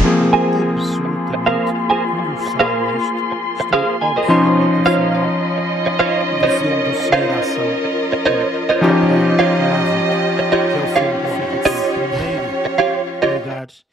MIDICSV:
0, 0, Header, 1, 5, 480
1, 0, Start_track
1, 0, Key_signature, -4, "major"
1, 0, Tempo, 566038
1, 42, Time_signature, 4, 2, 24, 8
1, 11521, End_track
2, 0, Start_track
2, 0, Title_t, "Clean electric guitar"
2, 0, Program_c, 0, 27
2, 279, Note_on_c, 0, 80, 114
2, 283, Note_on_c, 0, 72, 89
2, 286, Note_on_c, 0, 70, 74
2, 288, Note_on_c, 0, 68, 81
2, 587, Note_off_c, 0, 68, 0
2, 587, Note_off_c, 0, 70, 0
2, 587, Note_off_c, 0, 72, 0
2, 587, Note_off_c, 0, 80, 0
2, 1241, Note_on_c, 0, 77, 113
2, 1244, Note_on_c, 0, 72, 90
2, 1246, Note_on_c, 0, 70, 77
2, 1248, Note_on_c, 0, 68, 86
2, 1427, Note_off_c, 0, 68, 0
2, 1427, Note_off_c, 0, 70, 0
2, 1428, Note_off_c, 0, 72, 0
2, 1428, Note_off_c, 0, 77, 0
2, 1609, Note_on_c, 0, 80, 80
2, 1613, Note_on_c, 0, 72, 67
2, 1616, Note_on_c, 0, 70, 65
2, 1618, Note_on_c, 0, 68, 64
2, 1722, Note_off_c, 0, 68, 0
2, 1722, Note_off_c, 0, 70, 0
2, 1722, Note_off_c, 0, 72, 0
2, 1722, Note_off_c, 0, 80, 0
2, 2200, Note_on_c, 0, 77, 107
2, 2203, Note_on_c, 0, 72, 89
2, 2205, Note_on_c, 0, 70, 81
2, 2209, Note_on_c, 0, 68, 85
2, 2507, Note_off_c, 0, 68, 0
2, 2507, Note_off_c, 0, 70, 0
2, 2508, Note_off_c, 0, 72, 0
2, 2508, Note_off_c, 0, 77, 0
2, 3160, Note_on_c, 0, 77, 108
2, 3163, Note_on_c, 0, 72, 89
2, 3165, Note_on_c, 0, 70, 83
2, 3169, Note_on_c, 0, 68, 97
2, 3347, Note_off_c, 0, 68, 0
2, 3347, Note_off_c, 0, 70, 0
2, 3348, Note_off_c, 0, 72, 0
2, 3348, Note_off_c, 0, 77, 0
2, 3403, Note_on_c, 0, 80, 65
2, 3530, Note_on_c, 0, 72, 73
2, 3536, Note_on_c, 0, 75, 80
2, 3537, Note_on_c, 0, 70, 65
2, 3543, Note_on_c, 0, 68, 78
2, 3626, Note_off_c, 0, 80, 0
2, 3632, Note_off_c, 0, 72, 0
2, 3632, Note_off_c, 0, 75, 0
2, 3639, Note_on_c, 0, 73, 77
2, 3642, Note_off_c, 0, 68, 0
2, 3642, Note_off_c, 0, 70, 0
2, 3643, Note_on_c, 0, 75, 86
2, 3645, Note_off_c, 0, 75, 0
2, 3645, Note_on_c, 0, 75, 69
2, 3648, Note_on_c, 0, 72, 62
2, 3651, Note_on_c, 0, 65, 69
2, 3662, Note_off_c, 0, 75, 0
2, 3934, Note_off_c, 0, 65, 0
2, 3934, Note_off_c, 0, 72, 0
2, 3935, Note_off_c, 0, 73, 0
2, 4119, Note_on_c, 0, 77, 113
2, 4121, Note_on_c, 0, 72, 91
2, 4127, Note_on_c, 0, 73, 90
2, 4130, Note_on_c, 0, 65, 97
2, 4427, Note_off_c, 0, 65, 0
2, 4427, Note_off_c, 0, 72, 0
2, 4427, Note_off_c, 0, 73, 0
2, 4428, Note_off_c, 0, 77, 0
2, 5082, Note_on_c, 0, 77, 115
2, 5083, Note_on_c, 0, 72, 91
2, 5087, Note_on_c, 0, 73, 96
2, 5089, Note_on_c, 0, 65, 88
2, 5268, Note_off_c, 0, 65, 0
2, 5268, Note_off_c, 0, 72, 0
2, 5268, Note_off_c, 0, 73, 0
2, 5269, Note_off_c, 0, 77, 0
2, 5451, Note_on_c, 0, 75, 86
2, 5453, Note_on_c, 0, 73, 69
2, 5456, Note_on_c, 0, 72, 71
2, 5458, Note_on_c, 0, 65, 64
2, 5562, Note_off_c, 0, 65, 0
2, 5562, Note_off_c, 0, 72, 0
2, 5563, Note_off_c, 0, 73, 0
2, 5563, Note_off_c, 0, 75, 0
2, 6040, Note_on_c, 0, 77, 111
2, 6043, Note_on_c, 0, 73, 81
2, 6045, Note_on_c, 0, 72, 84
2, 6047, Note_on_c, 0, 65, 82
2, 6347, Note_off_c, 0, 65, 0
2, 6347, Note_off_c, 0, 72, 0
2, 6348, Note_off_c, 0, 73, 0
2, 6348, Note_off_c, 0, 77, 0
2, 7000, Note_on_c, 0, 75, 115
2, 7003, Note_on_c, 0, 73, 93
2, 7006, Note_on_c, 0, 72, 81
2, 7008, Note_on_c, 0, 65, 91
2, 7187, Note_off_c, 0, 65, 0
2, 7188, Note_off_c, 0, 72, 0
2, 7188, Note_off_c, 0, 73, 0
2, 7188, Note_off_c, 0, 75, 0
2, 7370, Note_on_c, 0, 75, 87
2, 7375, Note_on_c, 0, 73, 69
2, 7378, Note_on_c, 0, 72, 70
2, 7382, Note_on_c, 0, 65, 64
2, 7474, Note_off_c, 0, 65, 0
2, 7474, Note_off_c, 0, 73, 0
2, 7476, Note_off_c, 0, 75, 0
2, 7482, Note_on_c, 0, 75, 79
2, 7483, Note_off_c, 0, 72, 0
2, 7484, Note_on_c, 0, 73, 67
2, 7489, Note_on_c, 0, 67, 69
2, 7494, Note_on_c, 0, 65, 69
2, 7775, Note_off_c, 0, 65, 0
2, 7776, Note_off_c, 0, 67, 0
2, 7776, Note_off_c, 0, 73, 0
2, 7776, Note_off_c, 0, 75, 0
2, 7961, Note_on_c, 0, 77, 107
2, 7965, Note_on_c, 0, 73, 96
2, 7970, Note_on_c, 0, 67, 91
2, 7972, Note_on_c, 0, 65, 89
2, 8268, Note_off_c, 0, 65, 0
2, 8269, Note_off_c, 0, 67, 0
2, 8269, Note_off_c, 0, 73, 0
2, 8269, Note_off_c, 0, 77, 0
2, 8921, Note_on_c, 0, 75, 107
2, 8925, Note_on_c, 0, 73, 86
2, 8927, Note_on_c, 0, 67, 83
2, 8929, Note_on_c, 0, 65, 84
2, 9108, Note_off_c, 0, 65, 0
2, 9108, Note_off_c, 0, 67, 0
2, 9108, Note_off_c, 0, 73, 0
2, 9108, Note_off_c, 0, 75, 0
2, 9291, Note_on_c, 0, 77, 87
2, 9294, Note_on_c, 0, 73, 76
2, 9299, Note_on_c, 0, 67, 67
2, 9301, Note_on_c, 0, 65, 70
2, 9402, Note_off_c, 0, 65, 0
2, 9403, Note_off_c, 0, 67, 0
2, 9403, Note_off_c, 0, 73, 0
2, 9404, Note_off_c, 0, 77, 0
2, 9882, Note_on_c, 0, 75, 122
2, 9883, Note_on_c, 0, 73, 99
2, 9885, Note_on_c, 0, 67, 85
2, 9888, Note_on_c, 0, 65, 88
2, 10187, Note_off_c, 0, 65, 0
2, 10187, Note_off_c, 0, 67, 0
2, 10188, Note_off_c, 0, 73, 0
2, 10188, Note_off_c, 0, 75, 0
2, 10839, Note_on_c, 0, 77, 101
2, 10844, Note_on_c, 0, 73, 87
2, 10846, Note_on_c, 0, 67, 87
2, 10849, Note_on_c, 0, 65, 90
2, 11027, Note_off_c, 0, 65, 0
2, 11027, Note_off_c, 0, 67, 0
2, 11028, Note_off_c, 0, 73, 0
2, 11028, Note_off_c, 0, 77, 0
2, 11210, Note_on_c, 0, 75, 85
2, 11214, Note_on_c, 0, 73, 72
2, 11215, Note_on_c, 0, 67, 70
2, 11218, Note_on_c, 0, 65, 68
2, 11322, Note_off_c, 0, 65, 0
2, 11322, Note_off_c, 0, 67, 0
2, 11323, Note_off_c, 0, 73, 0
2, 11323, Note_off_c, 0, 75, 0
2, 11521, End_track
3, 0, Start_track
3, 0, Title_t, "String section"
3, 0, Program_c, 1, 48
3, 42, Note_on_c, 1, 58, 69
3, 43, Note_on_c, 1, 65, 62
3, 44, Note_on_c, 1, 84, 75
3, 46, Note_on_c, 1, 68, 60
3, 3608, Note_off_c, 1, 58, 0
3, 3609, Note_off_c, 1, 65, 0
3, 3610, Note_off_c, 1, 68, 0
3, 3640, Note_on_c, 1, 65, 67
3, 3642, Note_on_c, 1, 61, 75
3, 3643, Note_on_c, 1, 75, 80
3, 5530, Note_off_c, 1, 84, 0
3, 5564, Note_on_c, 1, 70, 84
3, 7448, Note_off_c, 1, 61, 0
3, 7449, Note_off_c, 1, 75, 0
3, 7464, Note_off_c, 1, 70, 0
3, 7479, Note_on_c, 1, 61, 72
3, 7479, Note_on_c, 1, 75, 84
3, 7482, Note_on_c, 1, 67, 62
3, 9382, Note_off_c, 1, 75, 0
3, 9399, Note_on_c, 1, 73, 78
3, 11521, Note_off_c, 1, 61, 0
3, 11521, Note_off_c, 1, 65, 0
3, 11521, Note_off_c, 1, 67, 0
3, 11521, Note_off_c, 1, 73, 0
3, 11521, End_track
4, 0, Start_track
4, 0, Title_t, "Electric grand piano"
4, 0, Program_c, 2, 2
4, 33, Note_on_c, 2, 53, 70
4, 38, Note_on_c, 2, 58, 65
4, 44, Note_on_c, 2, 60, 60
4, 50, Note_on_c, 2, 68, 71
4, 3612, Note_off_c, 2, 53, 0
4, 3614, Note_off_c, 2, 58, 0
4, 3617, Note_off_c, 2, 60, 0
4, 3620, Note_off_c, 2, 68, 0
4, 3631, Note_on_c, 2, 53, 71
4, 3636, Note_on_c, 2, 61, 68
4, 3642, Note_on_c, 2, 63, 67
4, 3647, Note_on_c, 2, 84, 80
4, 7450, Note_off_c, 2, 53, 0
4, 7453, Note_off_c, 2, 61, 0
4, 7456, Note_off_c, 2, 63, 0
4, 7459, Note_off_c, 2, 84, 0
4, 7471, Note_on_c, 2, 53, 76
4, 7477, Note_on_c, 2, 61, 64
4, 7483, Note_on_c, 2, 63, 66
4, 7489, Note_on_c, 2, 67, 81
4, 11291, Note_off_c, 2, 53, 0
4, 11294, Note_off_c, 2, 61, 0
4, 11296, Note_off_c, 2, 63, 0
4, 11300, Note_off_c, 2, 67, 0
4, 11521, End_track
5, 0, Start_track
5, 0, Title_t, "Muted clean electric guitar strokes"
5, 172, Note_on_c, 9, 29, 25
5, 257, Note_off_c, 9, 29, 0
5, 889, Note_on_c, 9, 29, 30
5, 974, Note_off_c, 9, 29, 0
5, 1131, Note_on_c, 9, 29, 79
5, 1216, Note_off_c, 9, 29, 0
5, 1849, Note_on_c, 9, 29, 26
5, 1933, Note_off_c, 9, 29, 0
5, 2089, Note_on_c, 9, 29, 27
5, 2174, Note_off_c, 9, 29, 0
5, 2811, Note_on_c, 9, 29, 30
5, 2895, Note_off_c, 9, 29, 0
5, 3051, Note_on_c, 9, 29, 81
5, 3136, Note_off_c, 9, 29, 0
5, 4010, Note_on_c, 9, 29, 29
5, 4095, Note_off_c, 9, 29, 0
5, 4730, Note_on_c, 9, 29, 34
5, 4815, Note_off_c, 9, 29, 0
5, 4971, Note_on_c, 9, 29, 77
5, 5056, Note_off_c, 9, 29, 0
5, 5690, Note_on_c, 9, 29, 28
5, 5774, Note_off_c, 9, 29, 0
5, 5931, Note_on_c, 9, 29, 27
5, 6016, Note_off_c, 9, 29, 0
5, 6650, Note_on_c, 9, 29, 33
5, 6735, Note_off_c, 9, 29, 0
5, 6889, Note_on_c, 9, 29, 78
5, 6974, Note_off_c, 9, 29, 0
5, 7853, Note_on_c, 9, 29, 28
5, 7938, Note_off_c, 9, 29, 0
5, 8572, Note_on_c, 9, 29, 30
5, 8657, Note_off_c, 9, 29, 0
5, 8811, Note_on_c, 9, 29, 74
5, 8896, Note_off_c, 9, 29, 0
5, 9534, Note_on_c, 9, 29, 29
5, 9619, Note_off_c, 9, 29, 0
5, 9774, Note_on_c, 9, 29, 27
5, 9859, Note_off_c, 9, 29, 0
5, 10490, Note_on_c, 9, 29, 28
5, 10575, Note_off_c, 9, 29, 0
5, 10728, Note_on_c, 9, 29, 69
5, 10813, Note_off_c, 9, 29, 0
5, 11451, Note_on_c, 9, 29, 27
5, 11521, Note_off_c, 9, 29, 0
5, 11521, End_track
0, 0, End_of_file